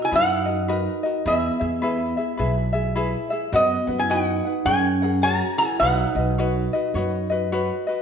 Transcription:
Already playing: F#4 A#4 D#5
0.02 E4 G#5
0.11 F#2 D#4 F#4 A#4 B4 D#5
0.16 F#5
0.46 F#4 A#4 D#5
0.68 F#4 A#4 B4 D#5
1.03 F#4 A#4 D#5
1.26 E2 B3 E4 G#4 B4 E5
1.60 E2 E4 G#4 E5
1.82 E4 G#4 B4 E5
1.87 D#5
2.17 E4 G#4 E5
2.37 B1 E4 G#4 B4 E5
2.73 E4 G#4 E5
2.95 E4 G#4 B4 E5
3.30 E4 G#4 E5
3.52 F#2 B3 F#4 B4 D#5 F#5
3.87 F#2 F#4 B4 F#5
3.99 E4 G#5
4.10 D#4 F#4 B4 D#5 F#5
4.45 F#4 B4 F#5
4.65 F#2 C#4 G#4 A#4 C#5 F#5 G#5
5.02 G#4 A#4 F#5
5.22 F#4 G#4 A#4 C#5 F#5 A#5
5.58 E4 G#4 A#4 F#5 G#5
5.80 B1 D#4 F#4 B4 C#5 D#5 F#5
6.15 B1 F#4 B4 D#5
6.38 F#4 B4 C#5 D#5
6.73 F#4 B4 D#5
6.94 F#2 F#4 B4 C#5 D#5
7.30 F#4 B4 D#5
7.52 F#4 B4 C#5 D#5
7.87 F#4 B4 D#5

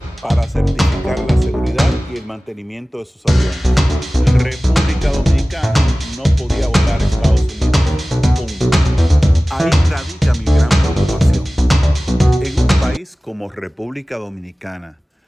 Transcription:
0.18 closed hi-hat
0.30 kick, closed hi-hat
0.42 closed hi-hat
0.55 F#1
0.67 closed hi-hat
0.80 kick, snare, clap, closed hi-hat
0.92 F#1, closed hi-hat
1.04 G1
1.17 A1, closed hi-hat
1.29 B1, kick, closed hi-hat
1.42 closed hi-hat
1.54 B1
1.66 closed hi-hat
1.79 B1, kick, snare, clap, closed hi-hat
1.92 closed hi-hat
2.16 closed hi-hat
3.28 B1, kick, closed hi-hat, crash, shaker
3.40 closed hi-hat, shaker
3.52 open hi-hat, shaker
3.65 B1, closed hi-hat, shaker
3.77 kick, snare, clap, closed hi-hat, shaker
3.90 D2, closed hi-hat, shaker
4.02 open hi-hat, shaker
4.14 B1, closed hi-hat, shaker
4.27 B2, kick, closed hi-hat, shaker
4.39 closed hi-hat, shaker
4.52 open hi-hat, shaker
4.64 B1, closed hi-hat, shaker
4.76 kick, snare, clap, closed hi-hat, shaker
4.89 B1, closed hi-hat, shaker
5.01 F#1, open hi-hat, shaker
5.13 G1, closed hi-hat, shaker
5.26 A1, kick, closed hi-hat, shaker
5.38 closed hi-hat, shaker
5.51 open hi-hat, shaker
5.63 A2, closed hi-hat, shaker
5.76 B1, kick, snare, clap, closed hi-hat, shaker
5.88 closed hi-hat, shaker
6.00 open hi-hat, shaker
6.13 closed hi-hat, shaker
6.25 kick, closed hi-hat, shaker
6.37 closed hi-hat, shaker
6.50 A1, open hi-hat, shaker
6.62 closed hi-hat, shaker
6.75 kick, snare, clap, closed hi-hat, shaker
6.87 G1, closed hi-hat, shaker
6.99 G1, open hi-hat, shaker
7.12 A1, closed hi-hat, shaker
7.24 B1, kick, closed hi-hat, shaker
7.37 closed hi-hat, shaker
7.49 open hi-hat, shaker
7.61 B1, closed hi-hat, shaker
7.74 kick, snare, clap, closed hi-hat, shaker
7.86 D#2, closed hi-hat, shaker
7.99 open hi-hat, shaker
8.11 B1, closed hi-hat, shaker
8.23 B2, kick, closed hi-hat, shaker
8.36 closed hi-hat, shaker
8.48 open hi-hat, shaker
8.61 B1, closed hi-hat, shaker
8.73 kick, snare, clap, closed hi-hat, shaker
8.85 B1, closed hi-hat, shaker
8.98 E2, open hi-hat, shaker
9.10 D2, closed hi-hat, shaker
9.23 E2, kick, closed hi-hat, shaker
9.35 closed hi-hat, shaker
9.47 open hi-hat, shaker
9.60 E3, closed hi-hat, shaker
9.72 E2, kick, snare, clap, closed hi-hat, shaker
9.85 closed hi-hat, shaker
9.97 open hi-hat, shaker
10.09 closed hi-hat, shaker
10.22 kick, closed hi-hat, shaker
10.34 closed hi-hat, shaker
10.46 D2, open hi-hat, shaker
10.59 closed hi-hat, shaker
10.71 kick, snare, clap, closed hi-hat, shaker
10.84 E2, closed hi-hat, shaker
10.96 G1, open hi-hat, shaker
11.08 A1, closed hi-hat, shaker
11.21 B1, kick, closed hi-hat, shaker
11.34 closed hi-hat, shaker
11.46 open hi-hat, shaker
11.58 B1, closed hi-hat, shaker
11.70 kick, snare, clap, closed hi-hat, shaker
11.83 D2, closed hi-hat, shaker
11.95 open hi-hat, shaker
12.08 B1, closed hi-hat, shaker
12.20 B2, kick, closed hi-hat, shaker
12.32 closed hi-hat, shaker
12.45 open hi-hat, shaker
12.57 B1, closed hi-hat, shaker
12.70 kick, snare, clap, closed hi-hat, shaker
12.82 B1, closed hi-hat, shaker

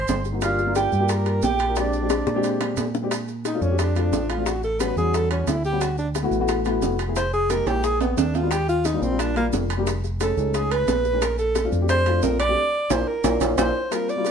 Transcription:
Already playing: C5 C6
0.08 G1, high bongo, low bongo, high timbale, low timbale, maracas
0.25 high bongo, maracas
0.32 A#3 C4 D#4 F#4
0.41 A#3 D4 F4 G4 F5, high bongo, high timbale, maracas
0.58 high bongo, maracas
0.66 A#3 D4 F4 A#4
0.75 G4 G5, high bongo, high timbale, low timbale, maracas
0.92 G2, maracas
0.99 A#3 D4 F4 G4
1.09 A#4 A#5, high bongo, high timbale, maracas
1.26 high bongo, high timbale, maracas
1.42 A#1 G4 G5, high bongo, low bongo, low timbale, maracas
1.59 high bongo, high timbale, maracas
1.67 A#3 D4 F4 A#4
1.76 G#3 C4 D4 G4 D5, high bongo, high timbale, maracas
1.93 high bongo, maracas
2.01 G#3 C4 D4 G4
2.10 high bongo, high timbale, low timbale, maracas
2.27 A#2, high bongo, maracas
2.34 G#3 C4 D4 G4
2.43 high timbale, maracas
2.61 low bongo, high timbale, maracas
2.77 A#2, high timbale, low timbale, maracas
2.94 low bongo, maracas
3.02 G#3 C4 D4 G4
3.11 high bongo, high timbale, maracas
3.28 high bongo, maracas
3.45 D#4, high bongo, high timbale, low timbale, maracas
3.53 A3 C4 D4 F4
3.61 F2 C#4, maracas
3.69 A3 C4 D4 G4
3.79 D4, high bongo, high timbale, maracas
3.95 A3 C4 D4 F4, high bongo, high timbale, maracas
4.12 A1, high bongo, low bongo, low timbale, maracas
4.30 F4, high bongo, high timbale, maracas
4.37 A3 C4 D4 F4
4.46 F#4, high bongo, high timbale, maracas
4.63 A4, high bongo, maracas
4.79 G3 B3 C#4 F#4 B4, high bongo, high timbale, low timbale, maracas
4.96 E2 G3 B3 C#4 F#4 G#4, maracas
5.14 A4, high bongo, high timbale, maracas
5.31 C#4, high bongo, high timbale, maracas
5.47 D2 E4, high bongo, low bongo, high timbale, low timbale, maracas
5.64 G4, high bongo, maracas
5.71 G3 B3 C#4 F#4
5.81 F#4, high bongo, high timbale, maracas
5.98 D4, high bongo, maracas
6.15 high bongo, high timbale, low timbale, maracas
6.22 A3 B3 E4 F#4
6.31 A1, maracas
6.39 A3 B3 E4 F#4
6.48 high bongo, high timbale, maracas
6.65 A3 B3 E4 F#4, high bongo, high timbale, maracas
6.82 F1, high bongo, low bongo, low timbale, maracas
6.99 high bongo, high timbale, maracas
7.07 A3 B3 E4 G#4
7.16 C5, high bongo, high timbale, maracas
7.33 G#4, high bongo, maracas
7.49 G#3 A#3 D#4 G4 A#4, high bongo, high timbale, low timbale, maracas
7.66 A#1 G#3 A#3 D#4 G4 G#4, high timbale, maracas
7.84 G#4, high bongo, maracas
8.01 B3, high bongo, low timbale, maracas
8.17 D#2 D4, high bongo, low bongo, low timbale, maracas
8.34 F4, high bongo, low timbale, maracas
8.42 G#3 B3 D4 F4
8.51 G4, high bongo, high timbale, maracas
8.67 F4, high bongo, maracas
8.85 D#4, high bongo, high timbale, low timbale, maracas
8.92 G3 A#3 D4 F4
9.02 A#1 C4, maracas
9.09 G3 A#3 D4 F4
9.19 D4, high bongo, high timbale, maracas
9.35 G3 A#3 D4 F4, high bongo, high timbale, maracas
9.53 F1, high bongo, low bongo, low timbale, maracas
9.70 high bongo, high timbale, maracas
9.77 G3 A#3 D4 G4
9.87 high bongo, high timbale, maracas
10.04 high bongo, maracas
10.20 A3 C#4 D#4 G#4 A4, high bongo, high timbale, low timbale, maracas
10.37 C#2 A3 C#4 D#4 G#4, maracas
10.54 G#4, high bongo, high timbale, maracas
10.71 B4, high bongo, high timbale, maracas
10.88 A#1, high bongo, low bongo, high timbale, low timbale, maracas
11.05 high bongo, maracas
11.13 A3 C#4 D#4 G#4
11.22 A#4, high bongo, high timbale, maracas
11.38 A4, high bongo, maracas
11.55 high bongo, high timbale, low timbale, maracas
11.63 A3 C4 D4 F4
11.72 F2, maracas
11.80 A3 C4 D4 G4
11.89 C5, high bongo, high timbale, maracas
12.06 A3 C4 D4 F4, high bongo, high timbale, maracas
12.22 A#1 A#4, high bongo, low bongo, low timbale, maracas
12.39 D5, high bongo, high timbale, maracas
12.47 A3 C4 D4 G4
12.90 A#1 A#3 D4 F4 C5, low bongo, high timbale, maracas
13.07 A#4
13.24 A#1 A#3 D4 F4, low bongo, high timbale, maracas
13.41 A#1 A#3 D4 F4, low bongo, high timbale, maracas
13.57 A#1 A#3 D4 F4 C5, low bongo, high timbale, maracas
13.91 G3 A#3 C4 F4 A#4, high bongo, high timbale, maracas
14.09 D5, high bongo, maracas
14.16 G3 A#3 C4 F4
14.25 high bongo, high timbale, low timbale, maracas

